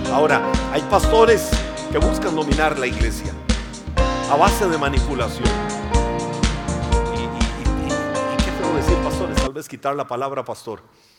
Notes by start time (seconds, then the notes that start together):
Already playing: C3 D#3 G3 D#4
0.05 C4 C5, closed hi-hat
0.29 A#3 A#4, closed hi-hat
0.43 C4 C5
0.54 C4 C5, kick, snare, clap, closed hi-hat
0.78 closed hi-hat
0.92 snare, floor tom
1.03 D#4 D#5, kick, closed hi-hat
1.17 closed hi-hat
1.28 closed hi-hat, floor tom
1.52 kick, snare, clap, closed hi-hat
1.77 closed hi-hat
1.91 floor tom
2.01 D#3 G3 A#3 C4 D#4 D#5, kick, closed hi-hat
2.27 closed hi-hat
2.41 closed hi-hat
2.51 kick, snare, clap, closed hi-hat
2.77 closed hi-hat
2.91 snare, floor tom
3.01 kick, closed hi-hat
3.15 closed hi-hat
3.25 closed hi-hat, floor tom
3.49 kick, snare, clap, closed hi-hat
3.73 closed hi-hat
3.87 floor tom
3.97 A#2 D3 F3 A#3 C4 D4 F4 C5, kick, crash
4.23 closed hi-hat
4.45 A#3 A#4, kick, snare, clap, closed hi-hat
4.72 closed hi-hat
4.86 floor tom
4.97 kick, closed hi-hat
5.10 closed hi-hat
5.21 closed hi-hat, floor tom
5.43 G#3 G#4, kick, snare, clap, closed hi-hat
5.69 closed hi-hat
5.84 floor tom
5.91 A#2 F3 G#3 A#3 D4 A#4, kick, closed hi-hat
6.19 closed hi-hat
6.33 closed hi-hat
6.43 kick, snare, clap, closed hi-hat
6.67 A#2 F3 D4, closed hi-hat, floor tom
6.82 snare, floor tom
6.91 A#3 A#4, kick, closed hi-hat
7.06 closed hi-hat
7.16 closed hi-hat, floor tom
7.40 kick, snare, clap, closed hi-hat
7.65 G#2 D#3 A#3 C4 G#4, kick, closed hi-hat
7.78 floor tom
7.89 D4 D5, closed hi-hat
8.14 C4 C5, closed hi-hat
8.39 kick, snare, clap, closed hi-hat
8.62 G#2 D#3 A#3 C4 A#4, closed hi-hat
8.78 floor tom
8.87 C4 C5, kick, closed hi-hat
9.02 closed hi-hat
9.13 closed hi-hat, floor tom
9.36 C4 C5, kick, snare, clap, closed hi-hat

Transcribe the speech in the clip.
Ahora, hay pastores que buscan dominar la iglesia a base de manipulación. Y, qué feo decir pastores, tal vez quitar la palabra pastor.